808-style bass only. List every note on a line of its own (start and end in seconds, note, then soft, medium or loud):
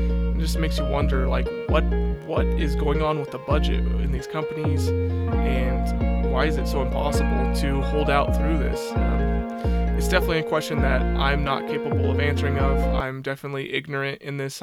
0.00 0.96 A#1 loud
1.01 1.44 A#1 loud
1.69 2.12 A#1 loud
2.37 3.02 A#1 loud
3.51 4.16 A#1 loud
4.64 5.30 F2 loud
5.32 5.98 A#1 loud
6.01 7.10 A#1 loud
7.14 8.24 A#1 loud
8.28 8.71 A#1 loud
8.96 9.40 A#1 loud
9.64 10.30 A#1 loud
10.78 11.43 A#1 loud
11.91 12.57 F2 loud
12.60 13.00 A#1 loud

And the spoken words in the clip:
It just makes you wonder like what what is going on with the budget in these companies and why is it so impossible to hold out through this? Um, it's definitely a question that I'm not capable of answering of. I'm definitely ignorant in this.